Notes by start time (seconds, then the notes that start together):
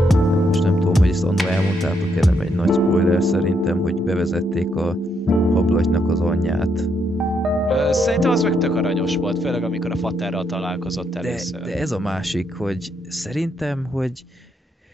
Already playing: A4 B4 C5
0.09 G2 F3 B3 D4, kick, closed hi-hat
0.13 E4 A4
0.54 closed hi-hat
0.95 kick, closed hi-hat
1.38 finger snap, closed hi-hat
1.81 closed hi-hat
2.23 kick, closed hi-hat
2.65 G3 C4 E4 F4
2.70 A4
5.27 D#2 G3 A#3 D4
5.31 F4 A4
7.20 G5
7.45 D#5
7.70 C5
7.97 A#4
8.17 F3 C4
8.22 D4 E4
8.28 A4